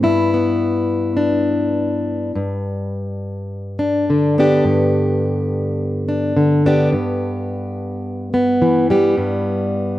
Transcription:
Already playing: B3
0.03 G2 E4
0.34 B3
1.17 D4
2.35 G2
3.79 D4
4.10 D3
4.38 B3 D4 G4
4.65 G2
6.09 D4
6.37 D3
6.66 B3 D4 G4
6.93 G2
8.34 B3
8.62 E3
8.90 G3 B3 G4
9.17 G2

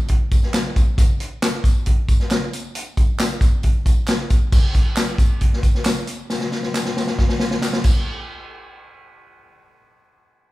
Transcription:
0.08 kick, closed hi-hat
0.31 kick, closed hi-hat, tambourine
0.43 snare
0.53 snare, clap, closed hi-hat, tambourine
0.76 kick, closed hi-hat, tambourine
0.98 kick, closed hi-hat, tambourine
1.20 closed hi-hat, tambourine
1.42 snare, clap, closed hi-hat, tambourine
1.64 kick, closed hi-hat, tambourine
1.86 kick, closed hi-hat
2.08 kick, closed hi-hat, tambourine
2.20 snare
2.30 snare, clap, closed hi-hat, tambourine
2.53 closed hi-hat, tambourine
2.75 closed hi-hat, tambourine
2.97 kick, closed hi-hat, tambourine
3.19 snare, clap, closed hi-hat, tambourine
3.41 kick, closed hi-hat, tambourine
3.63 kick, closed hi-hat, tambourine
3.86 kick, closed hi-hat, tambourine
4.08 snare, clap, closed hi-hat, tambourine
4.30 kick, closed hi-hat, tambourine
4.52 kick, crash, tambourine
4.74 kick, closed hi-hat, tambourine
4.97 snare, clap, closed hi-hat, tambourine
5.18 kick, closed hi-hat, tambourine
5.41 kick, closed hi-hat
5.53 snare
5.63 kick, closed hi-hat, tambourine
5.75 snare
5.85 snare, clap, closed hi-hat, tambourine
6.07 closed hi-hat, tambourine
6.30 snare, tambourine
6.41 snare
6.52 snare, tambourine
6.63 snare
6.74 snare, clap, tambourine
6.85 snare
6.97 snare, tambourine
7.07 snare
7.18 kick, snare
7.29 snare
7.40 snare, tambourine
7.51 snare
7.62 snare, clap, tambourine
7.73 snare
7.84 kick, crash, tambourine

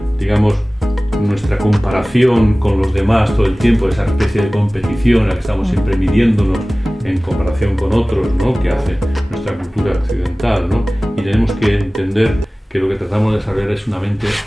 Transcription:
Already playing: A1 B3 C#4 E4 G#4
0.20 shaker
0.36 kick, cross-stick, shaker
0.50 high bongo, shaker
0.82 G#1 G#3 B3 D#4 G#4, low bongo, shaker
0.98 cross-stick, shaker
1.12 G#3 B3 D#4 G#4, low conga, shaker
1.43 kick, high bongo, low bongo, low conga, shaker
1.59 G#3 B3 D#4 G#4, shaker
1.74 kick, cross-stick, clap, high bongo, shaker
1.90 G#3 B3 D#4 G#4, low bongo
2.05 cross-stick, shaker
2.21 shaker
2.36 C#2 G#3 C#4 E4 G#4, kick, low conga, shaker
2.68 shaker
2.83 cross-stick, shaker
2.98 high bongo, shaker
3.29 G#1 G#3 C#4 E4 G#4, kick, low bongo, shaker
3.45 cross-stick, shaker
3.60 G#1 G#3 C#4 E4 G#4, kick, low conga, shaker
3.91 kick, high bongo, low bongo, low conga, shaker
4.07 C#2 G#3 C#4 E4 G#4, shaker
4.22 cross-stick, clap, high bongo, shaker
4.38 G#3 C#4 E4 G#4, low bongo
4.53 cross-stick, shaker
4.69 shaker
4.83 A1 B3 C#4 E4 G#4, kick, low conga, shaker
5.15 shaker
5.31 kick, cross-stick, low bongo, shaker
5.45 high bongo, shaker
5.76 G#1 G#3 B3 D#4 G#4, low bongo, shaker
5.93 cross-stick, high bongo, shaker
6.07 G#3 B3 D#4 G#4, kick, low conga, shaker
6.38 kick, high bongo, low bongo, low conga, shaker
6.54 G#3 B3 D#4 G#4, cross-stick, shaker
6.69 kick, high tom, high bongo, shaker
6.85 G#3 B3 D#4 G#4, mid tom, low bongo
7.00 mid tom, shaker
7.16 floor tom, shaker
7.31 C#2 G#3 C#4 E4 G#4, kick, low conga, shaker
7.47 G#4
7.62 B4, shaker
7.78 cross-stick, shaker
7.92 high bongo, shaker
8.09 C#5
8.24 G#1 G#3 C#4 E4 G#4, kick, low bongo, shaker
8.40 B4, cross-stick, shaker
8.55 G#1 G#3 C#4 E4 G#4, kick, low conga, shaker
8.71 C#5
8.86 kick, high bongo, low bongo, low conga, shaker
9.02 C#2 G#3 C#4 E4 G#4 B4, shaker
9.17 cross-stick, clap, high bongo, shaker
9.33 G#3 C#4 E4 G#4, low bongo
9.48 C#5, cross-stick, shaker
9.64 shaker
9.78 A1 B3 C#4 E4 G#4, kick, low conga, shaker
9.94 A4
10.09 B4, shaker
10.26 kick, cross-stick, shaker
10.40 high bongo, shaker
10.56 C#5
10.71 G#1 G#3 B3 D#4 G#4, low bongo, shaker
10.87 B4, cross-stick, shaker
11.02 G#3 B3 D#4 G#4, low conga, shaker
11.18 C#5
11.33 kick, high bongo, low bongo, low conga, shaker
11.49 G#3 B3 D#4 G#4 B4, shaker
11.64 kick, cross-stick, clap, high bongo, shaker
11.81 low bongo
11.95 G#4, cross-stick, shaker
12.11 shaker
12.25 C#2 G#3 C#4 E4 G#4, kick, low conga, shaker

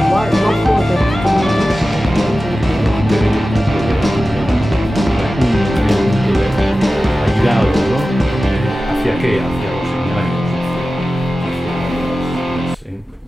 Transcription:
Already playing: A4 D5 F5
0.02 G5
0.08 D1 D2 A2
0.18 F5
0.29 A1 A2 A4 D5 F5, snare, open hi-hat
0.34 E3 A3
0.49 F5
0.65 D1 D2 A2 D3 G5, kick
0.76 A4 D5 E5 F5, open hi-hat
0.96 D5
1.00 A#1 A#2 F3 A4 D5 G5, kick
1.10 G1 G2 F5
1.14 D3 G3
1.24 A4 D5 E5 G5, snare
1.35 E1 E2 B2, snare
1.42 F4 A4 D5
1.47 D1 D2 A2, snare
1.58 A#1 A#2 F3, snare
1.69 A4 D5 F5, kick, crash
1.81 D1 D2 A2, kick
1.93 D1 D2 A2, crash
2.04 F1 F2 C3 F3, kick
2.14 A4 D5 F5, snare, crash
2.28 D1 D2 A2
2.40 crash
2.52 D1 D2 A2
2.61 E1 E2 B2 A4 D5 E5, kick, crash
2.75 D1 D2 A2
2.86 A1 A2 E3, kick, crash
2.98 D1 D2 A2
3.06 D1 A4 D5 G5, crash
3.10 D2 A2, snare
3.21 D1 D2 A2 D3, kick
3.33 crash
3.44 D1 D2 A2
3.53 A4 D5 F5, kick, crash
3.67 D1 D2 A2, kick
3.79 D1 D2 A2, crash
3.90 F1 F2 C3 F3, kick
3.99 A4 D5 F5, crash
4.03 snare
4.14 D1 D2 A2
4.25 crash
4.36 D1 D2 A2
4.46 E1 E2 A4 D5 E5, kick, crash
4.50 B2
4.60 D1 D2 A2, snare
4.72 A1 A2 E3, kick, crash
4.82 D1 D2 A2
4.92 D1 D2 A2 A4 D5 F5, crash
4.96 snare
5.06 D1 D2 A2 D3, kick
5.19 crash
5.30 D1 D2 A2
5.37 A4 D5 F5
5.41 kick, crash
5.50 C2 C3 G3 G4 C5 G5, kick
5.65 C2 C3 G3, crash
5.77 D2 D3 A3 D4, kick
5.86 G4 C5 F5, snare, crash
6.00 C2 C3 G3
6.12 crash
6.23 C2 C3 G3
6.33 D2 D3 G4 C5 G5, kick, crash
6.38 A3
6.46 C2 C3 G3
6.58 G2 G3 D4, kick, crash
6.70 C2 C3 G3
6.78 G4 C5 A#5, crash
6.82 D2 D3 A3 D4, snare
7.04 D2 D3 A3, kick, crash
7.08 D4
7.25 G4 C5 G5, kick, crash
7.39 C2 C3 G3, kick
7.51 C2 C3 G3, crash
7.62 D2 D3 A3 D4, kick
7.71 G4 C5 G5, crash
7.75 snare
7.86 C2 C3 G3
7.97 crash
8.09 C2 C3 G3
8.18 D2 D3 G4 C5 D5, kick, crash
8.23 A3
8.32 C2 C3 G3
8.43 G2 G3 D4, kick, crash
8.55 C2 C3 G3
8.63 G4 C5 G5
8.68 D3 A3 D4
8.90 D3 A3 D4
9.14 F2 C3 F3
9.59 F2 C3 F3
9.82 F2 C3 F3
10.05 F2 C3 F3
10.52 F2 C3 F3
10.74 F2 C3 F3
10.98 F2 C3 F3
11.43 F2 C3 F3
11.66 F2 C3 F3
11.89 F2 C3 F3
12.34 F2 C3 F3
12.56 F2 C3 F3

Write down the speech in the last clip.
Why wrathful against delusions, against negativity, yeah? con un pequeño punto de, digamos, iracundo, un pequeño punto de airado, ¿no? Eh, ¿Hacia qué? Hacia los engaños, hacia, hacia las, las en-